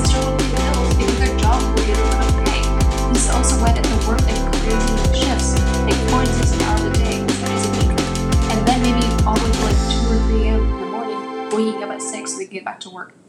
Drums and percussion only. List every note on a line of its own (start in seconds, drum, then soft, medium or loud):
0.05 kick loud
0.05 closed hi-hat medium
0.14 snare soft
0.21 closed hi-hat medium
0.39 snare loud
0.39 closed hi-hat loud
0.57 cross-stick soft
0.57 snare medium
0.57 closed hi-hat medium
0.74 snare soft
0.74 closed hi-hat medium
0.74 closed hi-hat loud
0.83 snare soft
0.91 kick loud
0.91 closed hi-hat medium
1.00 snare soft
1.08 snare loud
1.08 closed hi-hat medium
1.08 closed hi-hat loud
1.17 kick medium
1.17 closed hi-hat soft
1.26 closed hi-hat medium
1.26 open hi-hat medium
1.43 kick loud
1.43 closed hi-hat medium
1.51 snare soft
1.60 closed hi-hat medium
1.77 snare loud
1.77 closed hi-hat medium
1.95 cross-stick soft
1.95 snare soft
1.95 closed hi-hat medium
2.04 snare soft
2.11 closed hi-hat medium
2.21 snare medium
2.29 kick loud
2.29 closed hi-hat medium
2.38 cross-stick soft
2.46 snare loud
2.46 closed hi-hat medium
2.55 cross-stick soft
2.55 closed hi-hat soft
2.63 closed hi-hat medium
2.63 open hi-hat medium
2.80 kick loud
2.80 closed hi-hat loud
2.80 closed hi-hat medium
2.90 snare soft
2.97 closed hi-hat medium
3.15 snare loud
3.15 closed hi-hat loud
3.15 closed hi-hat medium
3.32 closed hi-hat medium
3.49 closed hi-hat medium
3.59 closed hi-hat soft
3.67 kick loud
3.67 closed hi-hat medium
3.76 closed hi-hat soft
3.84 snare loud
3.84 closed hi-hat medium
3.93 kick medium
3.93 closed hi-hat soft
4.01 closed hi-hat medium
4.01 open hi-hat medium
4.19 kick loud
4.19 closed hi-hat medium
4.19 closed hi-hat loud
4.28 snare soft
4.35 closed hi-hat medium
4.53 snare loud
4.53 closed hi-hat medium
4.70 closed hi-hat medium
4.79 snare soft
4.87 closed hi-hat medium
4.96 snare medium
5.04 kick loud
5.04 closed hi-hat medium
5.14 cross-stick soft
5.22 snare loud
5.22 closed hi-hat medium
5.31 cross-stick soft
5.31 closed hi-hat soft
5.39 closed hi-hat medium
5.39 open hi-hat medium
5.57 kick loud
5.57 closed hi-hat medium
5.57 closed hi-hat loud
5.65 snare soft
5.74 closed hi-hat medium
5.91 snare loud
5.91 closed hi-hat medium
6.08 cross-stick soft
6.08 snare loud
6.08 closed hi-hat medium
6.26 snare soft
6.26 closed hi-hat loud
6.26 closed hi-hat medium
6.35 snare soft
6.43 kick loud
6.43 closed hi-hat medium
6.51 snare medium
6.60 snare loud
6.60 closed hi-hat medium
6.68 kick medium
6.68 closed hi-hat soft
6.77 closed hi-hat medium
6.77 open hi-hat medium
6.94 kick loud
6.94 closed hi-hat medium
7.04 snare soft
7.12 closed hi-hat medium
7.28 snare loud
7.28 closed hi-hat medium
7.46 cross-stick soft
7.46 snare soft
7.46 closed hi-hat medium
7.55 snare soft
7.63 closed hi-hat medium
7.73 snare medium
7.81 kick loud
7.81 closed hi-hat medium
7.90 cross-stick soft
7.98 snare loud
7.98 closed hi-hat medium
8.07 cross-stick soft
8.07 closed hi-hat soft
8.15 closed hi-hat medium
8.15 open hi-hat medium
8.32 kick loud
8.32 closed hi-hat medium
8.32 closed hi-hat loud
8.42 snare soft
8.42 closed hi-hat soft
8.50 closed hi-hat medium
8.67 snare loud
8.67 closed hi-hat loud
8.84 closed hi-hat medium
9.01 snare soft
9.01 closed hi-hat medium
9.01 closed hi-hat loud
9.11 closed hi-hat soft
9.18 kick loud
9.18 closed hi-hat medium
9.36 snare loud
9.36 closed hi-hat medium
9.36 closed hi-hat loud
9.45 kick medium
9.45 closed hi-hat soft
9.53 snare medium
9.53 closed hi-hat medium
9.53 open hi-hat medium
9.58 snare medium
9.58 closed hi-hat medium
9.62 cross-stick soft
9.62 snare loud
9.62 closed hi-hat medium
9.70 kick loud
9.70 crash medium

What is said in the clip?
they struggle to pay the bills because their jobs will give them enough pay. This is also why they have to work at crazy shifts, like 14 16 hours a day, seven days a week, and then maybe all the way to like 2 or 3 a.m. in the morning, waking up at 6 so they can get back to work.